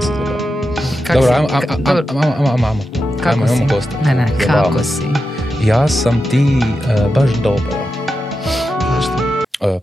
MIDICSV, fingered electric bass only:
0, 0, Header, 1, 3, 480
1, 0, Start_track
1, 0, Tempo, 731707
1, 17, Time_signature, 4, 2, 24, 8
1, 6197, End_track
2, 0, Start_track
2, 0, Title_t, "Fingered electric bass"
2, 0, Program_c, 0, 33
2, 21, Note_on_c, 0, 37, 93
2, 213, Note_off_c, 0, 37, 0
2, 415, Note_on_c, 0, 39, 80
2, 676, Note_off_c, 0, 39, 0
2, 742, Note_on_c, 0, 38, 100
2, 933, Note_off_c, 0, 38, 0
2, 1940, Note_on_c, 0, 35, 88
2, 2132, Note_off_c, 0, 35, 0
2, 2337, Note_on_c, 0, 33, 68
2, 2597, Note_off_c, 0, 33, 0
2, 2817, Note_on_c, 0, 37, 89
2, 2885, Note_off_c, 0, 37, 0
2, 2907, Note_on_c, 0, 40, 106
2, 3289, Note_off_c, 0, 40, 0
2, 3625, Note_on_c, 0, 38, 86
2, 3815, Note_off_c, 0, 38, 0
2, 3859, Note_on_c, 0, 37, 88
2, 4052, Note_off_c, 0, 37, 0
2, 4253, Note_on_c, 0, 39, 71
2, 4515, Note_off_c, 0, 39, 0
2, 4579, Note_on_c, 0, 35, 105
2, 4964, Note_off_c, 0, 35, 0
2, 5781, Note_on_c, 0, 35, 95
2, 6095, Note_off_c, 0, 35, 0
2, 6197, End_track
3, 0, Start_track
3, 0, Title_t, "Muted fingered electric bass strokes"
3, 2667, Note_on_c, 9, 29, 48
3, 2732, Note_off_c, 9, 29, 0
3, 6197, End_track
0, 0, End_of_file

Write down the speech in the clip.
se zabavam. Dobro, kak Dobro, si? ajmo, ajmo, dobro, ajmo, ajmo, ajmo, ajmo. kako Ajmo, imamo goste. Ne, ne, zabavamo kako si? Ja sam ti e, baš dobro. Zašto? E,